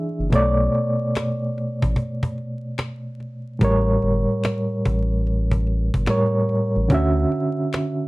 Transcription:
Already playing: E3 D4 G#4 E5
0.19 F#1, cajon slap
0.30 B1 B2 A3 C#5, cajon bass
0.36 D5
0.75 cajon slap
1.15 finger snap, cajon slap
1.58 cajon slap
1.82 A1, cajon bass
1.96 cajon bass, cajon slap
2.23 cajon bass
2.38 cajon slap
2.78 finger snap, cajon slap
3.20 cajon slap
3.59 A1 A2 G3 A#4, cajon bass
3.65 C#5
4.02 G1, cajon slap
4.44 finger snap, cajon slap
4.85 A1, cajon bass
5.27 cajon slap
5.51 cajon bass
5.67 cajon slap
5.94 G1, cajon bass
6.06 A2 G3 A#4, finger snap, cajon slap
6.10 C#5
6.49 cajon slap
6.76 A1
6.89 D2 D3 C#4 F#4, cajon bass
6.94 E5
7.32 cajon slap
7.73 finger snap, cajon slap

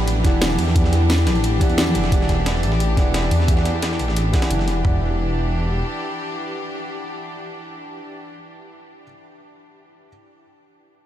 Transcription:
Already playing: A1 E3 D4 E4 G4 D5 F#5
0.08 closed hi-hat
0.16 high conga
0.23 E1 E3 E4 G4 D5 F#5, kick, snare, closed hi-hat
0.42 snare, closed hi-hat
0.50 snare, high conga
0.59 E2, closed hi-hat, open hi-hat
0.67 snare
0.74 E3 E4 G4 D5 F#5, kick, closed hi-hat, high conga
0.84 snare
0.93 snare, closed hi-hat
1.02 high conga
1.10 snare, closed hi-hat
1.18 snare
1.27 A1, snare, closed hi-hat, high conga
1.35 closed hi-hat
1.44 closed hi-hat
1.52 high conga
1.59 E3 E4 G4 D5 F#5, kick, closed hi-hat
1.70 E2, closed hi-hat
1.78 snare, closed hi-hat
1.87 high conga
1.95 E1, closed hi-hat
2.04 snare
2.11 E1 E3 E4 G4 D5 F#5, kick, closed hi-hat
2.21 snare
2.29 kick, snare, closed hi-hat
2.46 snare, closed hi-hat
2.55 snare
2.63 A1, closed hi-hat
2.72 snare
2.80 closed hi-hat
2.96 E1 E3 E4 G4 D5 F#5, kick, snare, closed hi-hat
3.14 snare, closed hi-hat
3.23 snare
3.31 E2, closed hi-hat, open hi-hat
3.40 snare
3.47 E3 E4 G4 D5 F#5, kick, closed hi-hat
3.57 snare
3.65 snare, closed hi-hat
3.82 snare, closed hi-hat
3.91 snare
3.99 A1, closed hi-hat
4.08 snare
4.17 snare, closed hi-hat
4.32 E3 E4 G4 D5 F#5, kick, snare, closed hi-hat
4.42 snare, closed hi-hat
4.51 F#1, closed hi-hat
4.59 snare
4.68 E1, snare, closed hi-hat
4.82 E1 E3 D4 E4 G4 D5, kick, floor tom
4.87 F#5

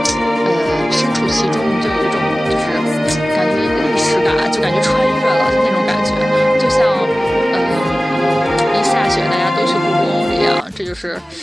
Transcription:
Already playing: D#2 D#3 A#3 D4 F4 A#4 D5 A#5
0.19 F4
0.34 D4 F4 A#4
0.45 G4
0.70 A#3 D4 F4 G#4 A#4 G#5
0.89 G#4 C5 C6
0.97 A#4
1.07 D4 F4 G4 A#4 A#5
1.22 A#3
1.27 F4 G#4 G#5
1.47 D#2 D#3 D#4 G4 D#5
1.51 G5
1.74 A#3
1.86 D#4 G4 A#4
2.00 C4
2.26 A#3 D#4 G4 A#4
2.52 A#4
2.65 D4 D#4 F4 G4 A#4 F5
2.78 A#3
2.84 A#3 D4 D5
3.02 A#2 D#3 A#3 D#4 D#5
3.29 D#4
3.44 D#4 G4 A#4
3.57 F4
3.83 A#3 D#4 G4 A#4 A#5
4.10 A#4
4.25 D#4 G4 A#4
4.36 A#3
4.60 D#2 D#3 G#3 C4 G#4 C5 C6
4.87 C4
5.02 C4 G#4 C5
5.39 C4 G#4 C5
5.65 G#3
5.77 C4 G#4 C5
5.90 C4
6.15 G#2 D#3 G#4 C5 C6
6.42 D#4
6.55 C4 G#4 C5
6.69 F4
6.94 G#3 C4 G4 A#4 C5 A#5
7.19 C5
7.32 G#3 C4 C5
7.45 C4
7.69 D#2 D#3 F3 F4 G#4 F5 G#5
7.96 D#4
8.09 C4 F4 C5
8.21 F4
8.46 C4 D#4 F4 G4 A#4 C5 A#5
8.66 F4 G#4 G#5
8.73 F4
8.84 C4 D#4 F4 G4 C5 G5
8.98 D#4
9.23 D#2 D#3 C4 F4 F5
9.50 C4
9.62 C4 F4 C5
9.76 D4
10.01 C4 D#4 F4 C5
10.26 F4
10.38 C4 F4 G#4 C5 G#5
10.52 D#4
10.57 C5

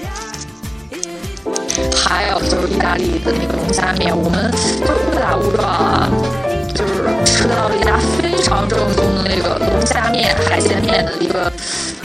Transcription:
1.46 C4 E4 G4 A4
1.77 C2 C4 E4 G4 C5
2.41 C2 C4 D#4 F#4 C5
2.73 A#3 D4 F4 A4
3.04 C2
3.25 A#3 C#4 E4 A#4
3.67 C2 A#4
3.99 F2 E4 A4, brush sweep
4.32 snare, hi-hat pedal
4.42 snare
4.52 A4, snare
4.63 C2 A3 C4 E4 G4, brush sweep
4.82 C5, kick, ride
4.96 hi-hat pedal
5.16 C5
5.26 A1 G4 C#5, brush sweep
5.60 snare, hi-hat pedal
5.79 A3 C#4 E4 G4 A4, snare
5.90 E1 C#4 G4, brush sweep
6.10 A3 C#4 E4 G4 A4
6.23 C#5, snare, hi-hat pedal
6.44 F4 D5, muted upright bass stroke
6.54 D2, brush sweep
6.75 kick
6.87 C#2, snare, hi-hat pedal
7.06 A3 C4 E4 F4 E5, snare
7.18 A1 F4 D5, brush sweep
7.39 A3 C4 E4 G4, kick
7.50 C5, snare, hi-hat pedal
7.71 A4, muted upright bass stroke, snare
7.82 D2 F#4 A4, brush sweep
8.02 A3 C4 E4 F#4
8.13 snare, hi-hat pedal
8.33 F#4 C5
8.45 A1, brush sweep
8.76 C5, snare, hi-hat pedal
8.97 A#3 D4 F4 A4 A#4 D5, kick, ride
9.08 G1, brush sweep
9.29 kick
9.40 snare, hi-hat pedal
9.61 E5, snare
9.72 D2 A#4 D5, brush sweep
10.03 F5, snare, hi-hat pedal
10.24 D5, snare
10.36 F#2 A#4 D#5, brush sweep
10.57 A#3 D#4 E4 G#4
10.68 snare, hi-hat pedal
10.79 G#2
10.88 E2 A#4 E5
11.00 C#2, brush sweep

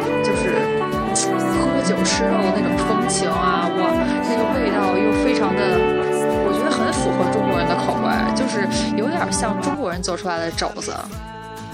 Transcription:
Already playing: D2 D4 A4 D5
0.05 D3 B4
0.09 D5
0.25 A4
0.33 C3
0.40 D5
0.56 D3 D4 A4
0.75 D5
0.80 F#4
0.91 A2
1.05 C2 E3 G4
1.23 D5
1.31 E4 F#4
1.40 D4
1.55 E4 D5
1.72 C5
1.82 F#3
1.89 D5
2.06 G3 D4
2.23 D5
2.30 E4 F#4
2.40 G2
2.55 B1 D3 D4 G4
2.72 D5
2.79 F#4
2.89 D4
3.05 G4 D5
3.22 G4
3.29 F#4
3.38 D5
3.52 D4 E4 G4
3.71 D5
3.78 E4
3.87 B2
4.01 G1 G2 B3 D4 D5
4.20 D5
4.26 E4
4.36 D4
4.50 D4 E4 D5
4.66 G4
4.74 D4 F#4 B4
4.84 D5
5.00 D4 G4
5.17 D5
5.23 A4
5.33 D3
5.47 D2 D4 F#4 A4 B4
5.66 D5
5.72 A4
5.83 D4
5.96 D4 A4 D5
6.16 F#4
6.32 D5
6.45 D4 F#4
6.65 D5
6.70 B3
6.81 A2
6.95 C2 G3 C4 D4 G4
7.14 D5
7.31 D4
7.47 B3 A4 D5
7.64 G4
7.74 G4
7.81 D5
7.97 A3 D4 F#4
8.16 D5
8.27 E4
8.35 G2
8.50 B1 A3 D4
8.70 D5
8.87 D4
9.05 G3 D4 D5
9.24 G4
9.41 D5
9.59 D4 F#4

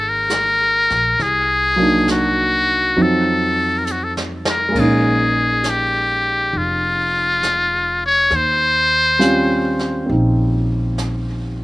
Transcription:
Already playing: G#1 F3 G#3 A#3 D#4
0.00 A4
0.09 A#4
0.30 snare, hi-hat pedal
0.90 A#1, snare
1.20 C2 G#4, brush sweep, snare
1.76 F#3 A#3 D4
1.81 D#4
2.08 F#4, snare, hi-hat pedal
2.96 F2 F3 F#3 C4 D#4, brush sweep
3.02 A4
3.78 A#4
3.85 A4, hi-hat pedal
3.91 F#4
4.04 A4
4.17 snare
4.45 snare
4.50 A#4
4.69 G#3 A#3
4.75 A#1 C#4, brush sweep, kick, snare, ride
4.80 D#4 G#4
5.64 snare, hi-hat pedal
5.69 G4
6.53 F1, brush sweep
6.58 F4
7.43 snare, hi-hat pedal
8.06 C#5
8.31 D#2, brush sweep, snare
8.35 C5
9.19 G3 C4 C#4 F4, snare, hi-hat pedal
9.79 snare
10.06 A#1 C4 D#4
10.10 brush sweep
10.98 snare, hi-hat pedal

